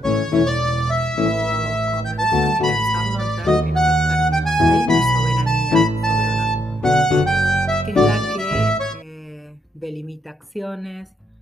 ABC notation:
X:1
M:4/4
L:1/16
Q:1/4=106
K:Amix
V:1 name="Bandoneon"
c3 d3 e8 g a- | a2 b4 d2 ^d2 f4 g ^g- | ^g2 b4 a2 b2 a4 z2 | f3 g3 e2 d3 e3 c2 |]
V:2 name="Nylon-string guitar"
[E,A,CE]2 [E,A,CE]2 z4 [E,A,CE]2 z6 | [D,A,B,F]2 [D,A,B,F]2 z4 [^D,A,B,F]2 z6 | [B,,E,^G,B,E]2 [B,,E,G,B,E]2 z4 [E,A,CE]2 z6 | [B,,D,B,DF]2 [B,,D,B,DF]2 z4 [D,A,DF]2 z6 |]
V:3 name="Double bass" clef=bass
A,,,2 E,,,6 A,,,8 | D,,2 A,,,6 ^D,,8 | E,,2 B,,,6 A,,,8 | B,,,2 F,,,6 A,,,2 z2 A,,,2 z2 |]